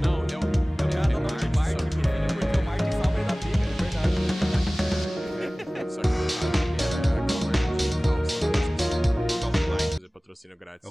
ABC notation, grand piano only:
X:1
M:4/4
L:1/16
Q:1/4=120
K:Ebm
V:1 name="Grand piano"
[G,EFB]2 z [G,EFB] z2 [G,EFd]3 [G,EFB] z3 [G,EFB] z2 | [A,DEd]2 z [A,DEd] z2 [A,DEe]3 [A,DEd] z3 [A,DEd] z2 | [G,EFB]2 z [G,EFB] z2 [G,EFd]3 [G,EFB] [G,EFB]2 z [G,EFB] [G,EFB]2 | [G,B,EB]2 z [G,B,EB] z2 [G,B,Ed]3 [G,B,EB] z3 [G,B,EB] z2 |
[G,B,EB]2 z [G,B,EB] z2 [G,B,Ed]3 [G,B,EB] z3 [G,B,EB] z2 |]